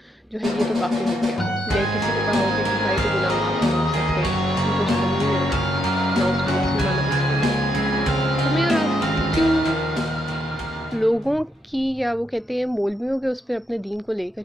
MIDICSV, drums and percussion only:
0, 0, Header, 1, 2, 480
1, 0, Start_track
1, 0, Tempo, 634921
1, 1288, Time_signature, 4, 2, 24, 8
1, 10378, End_track
2, 0, Start_track
2, 0, Title_t, "Drums"
2, 325, Note_on_c, 9, 38, 63
2, 401, Note_off_c, 9, 38, 0
2, 443, Note_on_c, 9, 38, 66
2, 518, Note_off_c, 9, 38, 0
2, 559, Note_on_c, 9, 38, 66
2, 635, Note_off_c, 9, 38, 0
2, 685, Note_on_c, 9, 38, 68
2, 760, Note_off_c, 9, 38, 0
2, 798, Note_on_c, 9, 38, 71
2, 873, Note_off_c, 9, 38, 0
2, 920, Note_on_c, 9, 38, 84
2, 996, Note_off_c, 9, 38, 0
2, 1042, Note_on_c, 9, 45, 89
2, 1117, Note_off_c, 9, 45, 0
2, 1288, Note_on_c, 9, 36, 100
2, 1290, Note_on_c, 9, 51, 80
2, 1364, Note_off_c, 9, 36, 0
2, 1365, Note_off_c, 9, 51, 0
2, 1527, Note_on_c, 9, 51, 57
2, 1603, Note_off_c, 9, 51, 0
2, 1762, Note_on_c, 9, 38, 104
2, 1762, Note_on_c, 9, 51, 98
2, 1838, Note_off_c, 9, 38, 0
2, 1838, Note_off_c, 9, 51, 0
2, 2005, Note_on_c, 9, 51, 65
2, 2081, Note_off_c, 9, 51, 0
2, 2249, Note_on_c, 9, 36, 102
2, 2249, Note_on_c, 9, 51, 92
2, 2325, Note_off_c, 9, 36, 0
2, 2325, Note_off_c, 9, 51, 0
2, 2492, Note_on_c, 9, 51, 63
2, 2568, Note_off_c, 9, 51, 0
2, 2737, Note_on_c, 9, 38, 109
2, 2737, Note_on_c, 9, 51, 88
2, 2813, Note_off_c, 9, 38, 0
2, 2813, Note_off_c, 9, 51, 0
2, 2976, Note_on_c, 9, 38, 28
2, 2976, Note_on_c, 9, 51, 67
2, 3051, Note_off_c, 9, 38, 0
2, 3051, Note_off_c, 9, 51, 0
2, 3092, Note_on_c, 9, 36, 77
2, 3167, Note_off_c, 9, 36, 0
2, 3210, Note_on_c, 9, 36, 87
2, 3210, Note_on_c, 9, 51, 92
2, 3285, Note_off_c, 9, 51, 0
2, 3286, Note_off_c, 9, 36, 0
2, 3455, Note_on_c, 9, 51, 65
2, 3531, Note_off_c, 9, 51, 0
2, 3693, Note_on_c, 9, 38, 103
2, 3693, Note_on_c, 9, 51, 84
2, 3769, Note_off_c, 9, 38, 0
2, 3769, Note_off_c, 9, 51, 0
2, 3932, Note_on_c, 9, 51, 59
2, 4008, Note_off_c, 9, 51, 0
2, 4172, Note_on_c, 9, 51, 77
2, 4174, Note_on_c, 9, 36, 108
2, 4247, Note_off_c, 9, 51, 0
2, 4249, Note_off_c, 9, 36, 0
2, 4413, Note_on_c, 9, 51, 55
2, 4489, Note_off_c, 9, 51, 0
2, 4656, Note_on_c, 9, 38, 103
2, 4656, Note_on_c, 9, 51, 73
2, 4732, Note_off_c, 9, 38, 0
2, 4732, Note_off_c, 9, 51, 0
2, 4900, Note_on_c, 9, 38, 27
2, 4900, Note_on_c, 9, 51, 59
2, 4975, Note_off_c, 9, 38, 0
2, 4975, Note_off_c, 9, 51, 0
2, 5015, Note_on_c, 9, 36, 74
2, 5091, Note_off_c, 9, 36, 0
2, 5136, Note_on_c, 9, 36, 93
2, 5136, Note_on_c, 9, 51, 81
2, 5212, Note_off_c, 9, 36, 0
2, 5212, Note_off_c, 9, 51, 0
2, 5382, Note_on_c, 9, 51, 62
2, 5457, Note_off_c, 9, 51, 0
2, 5618, Note_on_c, 9, 38, 107
2, 5618, Note_on_c, 9, 51, 94
2, 5693, Note_off_c, 9, 38, 0
2, 5693, Note_off_c, 9, 51, 0
2, 5856, Note_on_c, 9, 51, 61
2, 5932, Note_off_c, 9, 51, 0
2, 6094, Note_on_c, 9, 51, 86
2, 6097, Note_on_c, 9, 36, 94
2, 6170, Note_off_c, 9, 51, 0
2, 6173, Note_off_c, 9, 36, 0
2, 6340, Note_on_c, 9, 51, 60
2, 6415, Note_off_c, 9, 51, 0
2, 6574, Note_on_c, 9, 38, 101
2, 6574, Note_on_c, 9, 51, 94
2, 6650, Note_off_c, 9, 38, 0
2, 6650, Note_off_c, 9, 51, 0
2, 6819, Note_on_c, 9, 51, 72
2, 6895, Note_off_c, 9, 51, 0
2, 6936, Note_on_c, 9, 36, 82
2, 7012, Note_off_c, 9, 36, 0
2, 7056, Note_on_c, 9, 36, 83
2, 7059, Note_on_c, 9, 51, 95
2, 7132, Note_off_c, 9, 36, 0
2, 7134, Note_off_c, 9, 51, 0
2, 7298, Note_on_c, 9, 51, 68
2, 7374, Note_off_c, 9, 51, 0
2, 7534, Note_on_c, 9, 38, 108
2, 7534, Note_on_c, 9, 51, 91
2, 7609, Note_off_c, 9, 38, 0
2, 7609, Note_off_c, 9, 51, 0
2, 7773, Note_on_c, 9, 51, 67
2, 7849, Note_off_c, 9, 51, 0
2, 8006, Note_on_c, 9, 51, 80
2, 8011, Note_on_c, 9, 36, 91
2, 8082, Note_off_c, 9, 51, 0
2, 8086, Note_off_c, 9, 36, 0
2, 8246, Note_on_c, 9, 51, 52
2, 8322, Note_off_c, 9, 51, 0
2, 8483, Note_on_c, 9, 38, 109
2, 8483, Note_on_c, 9, 51, 77
2, 8559, Note_off_c, 9, 38, 0
2, 8559, Note_off_c, 9, 51, 0
2, 8732, Note_on_c, 9, 38, 31
2, 8732, Note_on_c, 9, 51, 57
2, 8808, Note_off_c, 9, 38, 0
2, 8808, Note_off_c, 9, 51, 0
2, 8849, Note_on_c, 9, 36, 81
2, 8924, Note_off_c, 9, 36, 0
2, 10378, End_track
0, 0, End_of_file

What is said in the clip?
جو ہے، یہ تو کافر ہو گیا۔ یا کسی کو کہا ہو کہ تمہارے تو گناہ معاف نہیں ہو سکتے، تم تو جہنمی ہو۔ ناؤس بلا سما ناؤس بلا تو میں اور آپ کیوں لوگوں کی یا وہ کہتے ہیں مولویوں کے اس پہ اپنے دین کو لے کر